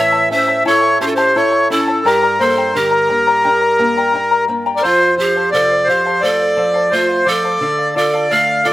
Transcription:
Already playing: nylon-string guitar A2 E3, charango E4 A4 E5 A5, pan flute C#5, accordion E5
0.12 charango E4 A4 A5
0.30 nylon-string guitar C#4, charango E4 A4 E5 A5, pan flute C5, accordion E5
0.48 charango E4 A4 C#5 E5 A5
0.65 charango E4 A4 C#5 E5 A5, nylon-string guitar E4, pan flute A4, accordion C#5
0.82 charango E4 A4 A5
1.00 nylon-string guitar C#4, charango E4 A4 E5 A5, pan flute G4, accordion C5
1.07 pan flute F4, accordion A4
1.15 charango E4 A4 C#5 E5 A5, pan flute G4, accordion C5
1.35 charango E4 A4 E5 A5, nylon-string guitar E4, pan flute A4, accordion C#5
1.52 charango E4 A4 A5
1.70 nylon-string guitar C#4, charango E4 A4 E5 A5, pan flute E4, accordion A4
1.88 charango E4 A4 C#5 E5 A5
2.05 nylon-string guitar G2, charango G4 A#4 D5 G5 A#5, pan flute G4, accordion A#4
2.23 charango A#4 D5 A#5
2.39 nylon-string guitar A#3, pan flute A4, charango A#4 D5 G5 A#5, accordion C5
2.57 charango G4 A#4 D5 G5 A#5
2.74 nylon-string guitar D3, pan flute G4, charango A#4 D5 G5 A#5, accordion A#4
2.91 charango A#4 D5 A#5
3.08 nylon-string guitar A#3, charango A#4 D5 G5 A#5
3.27 charango G4 A#4 D5 G5 A#5
3.44 nylon-string guitar D4, charango G4 A#4 D5 G5 A#5
3.61 charango A#4 D5 A#5
3.79 nylon-string guitar A#3, charango A#4 D5 G5 A#5
3.97 charango G4 A#4 D5 G5 A#5
4.14 nylon-string guitar D4, charango A#4 D5 G5 A#5
4.31 charango A#4 D5 A#5
4.48 nylon-string guitar A#3, charango A#4 D5 G5 A#5
4.66 charango G4 A#4 D5 G5 A#5
4.76 pan flute A#4, accordion D5
4.83 nylon-string guitar F2, pan flute F4, charango A4 C5 F5, accordion C5
5.01 charango F5
5.16 nylon-string guitar F3, pan flute G4, charango A4 C5 F5, accordion C5
5.36 charango A4 C5 F5
5.51 nylon-string guitar C3, charango A4 C5 F5, pan flute A4, accordion D5
5.70 charango C5 F5
5.84 nylon-string guitar F3, charango A4, accordion C5
5.88 pan flute G4, charango C5 F5
6.05 charango A4 C5 F5
6.21 nylon-string guitar A3, charango A4 C5 F5, pan flute A4, accordion D5
6.39 charango C5 F5
6.57 nylon-string guitar F3, charango A4 C5 F5
6.74 charango A4 C5 F5
6.91 nylon-string guitar A3, pan flute F4, charango A4 C5 F5, accordion C5
7.08 charango C5 F5
7.26 nylon-string guitar F3, charango A4 C5 F5, pan flute A4, accordion D5
7.44 charango A4 C5 F5
7.61 nylon-string guitar D3, charango A4 D5 F5
7.78 charango D5 F5
7.95 nylon-string guitar F4, charango A4 D5 F5, pan flute A4, accordion D5
8.14 charango A4 D5 F5
8.30 nylon-string guitar A3, charango A4 D5 F5, pan flute D5, accordion F5
8.48 charango D5 F5
8.65 nylon-string guitar F4, pan flute A4, charango A4 D5 F5, accordion D5

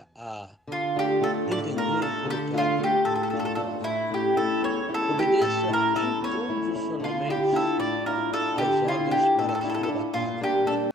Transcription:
0.67 nylon-string guitar D3
0.72 mandolin F4
0.96 nylon-string guitar A3 D4 F4, mandolin G4
1.21 nylon-string guitar A3 D4 F4, mandolin A4
1.46 nylon-string guitar A2
1.51 mandolin D5
1.76 nylon-string guitar A3 D4 F4, mandolin A#4
2.02 nylon-string guitar A3 D4 F4, mandolin A4
2.25 nylon-string guitar D3
2.30 mandolin G4
2.54 nylon-string guitar A3 D4 F4, mandolin F4
2.79 nylon-string guitar A3 D4 F4
2.84 mandolin G4
3.05 nylon-string guitar A2, mandolin A4
3.15 mandolin A4
3.23 mandolin A4
3.30 nylon-string guitar A3 D4 F4, mandolin A4
3.40 mandolin A4
3.45 mandolin A4
3.55 nylon-string guitar A3 D4 F4, mandolin A4
3.81 nylon-string guitar A2, mandolin E4
4.11 nylon-string guitar A3 C#4 E4, mandolin G4
4.36 nylon-string guitar A3 C#4 E4, mandolin A4
4.61 nylon-string guitar E2, mandolin C#5
4.88 nylon-string guitar A3 C#4 E4
4.94 mandolin A4
5.14 nylon-string guitar A3 C#4 E4
5.19 mandolin G4
5.40 nylon-string guitar A2, mandolin A4
5.69 nylon-string guitar A3 C#4 E4
5.73 mandolin A#4
5.95 nylon-string guitar A3 C#4 E4, mandolin A4
6.20 nylon-string guitar E2, mandolin C#5
6.49 nylon-string guitar A3 C#4 E4
6.74 nylon-string guitar A3 C#4 E4
7.00 nylon-string guitar D3
7.04 mandolin F4
7.28 nylon-string guitar D4 E4 F4, mandolin G4
7.53 nylon-string guitar D4 E4 F4, mandolin A4
7.78 nylon-string guitar A2, mandolin D5
8.06 nylon-string guitar D4 E4 F4, mandolin A#4
8.32 nylon-string guitar D4 E4 F4, mandolin A4
8.58 nylon-string guitar D3, mandolin G4
8.84 nylon-string guitar D4 E4 F4, mandolin F4
9.10 nylon-string guitar D4 E4 F4, mandolin G4
9.36 nylon-string guitar A2, mandolin A4
9.49 mandolin A4
9.55 mandolin A4
9.61 nylon-string guitar D4 E4 F4, mandolin A4
9.70 mandolin A4
9.74 mandolin A4
9.83 mandolin A4
9.88 nylon-string guitar D4 E4 F4
10.14 nylon-string guitar A#2, mandolin F4
10.41 nylon-string guitar G3 A#3 D4, mandolin G4
10.65 nylon-string guitar G3 A#3 D4, mandolin A4

